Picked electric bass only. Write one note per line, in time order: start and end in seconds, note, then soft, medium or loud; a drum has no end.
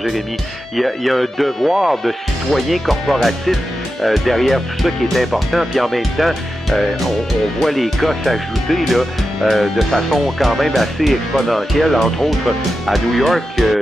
0.08 0.28 B1 medium
2.28 2.57 E1 medium
2.60 2.89 E1 medium
2.91 3.20 C2 loud
3.23 3.52 E1 medium
3.54 3.83 A#1 loud
3.85 muted picked electric bass stroke soft
4.16 4.46 E1 loud
4.49 4.78 E1 medium
4.79 5.09 C2 medium
5.11 5.40 E1 medium
5.42 5.72 A#1 loud
5.75 muted picked electric bass stroke soft
6.05 6.34 E1 medium
6.37 6.66 E1 medium
6.67 6.97 C2 medium
7.00 7.29 E1 medium
7.30 7.60 A#1 loud
7.62 muted picked electric bass stroke soft
7.93 8.23 E1 loud
8.25 8.54 E1 medium
8.56 8.86 C2 loud
8.88 9.17 E1 medium
9.19 9.78 G1 medium
9.81 10.11 E1 medium
10.14 10.43 E1 medium
10.44 10.74 C2 loud
10.76 11.05 E1 medium
11.07 11.36 A#1 loud
11.39 muted picked electric bass stroke soft
11.70 11.99 E1 medium
12.02 12.31 E1 medium
12.33 12.62 C2 loud
12.64 12.93 E1 medium
12.96 13.25 A#1 loud
13.28 muted picked electric bass stroke soft
13.58 13.76 E1 loud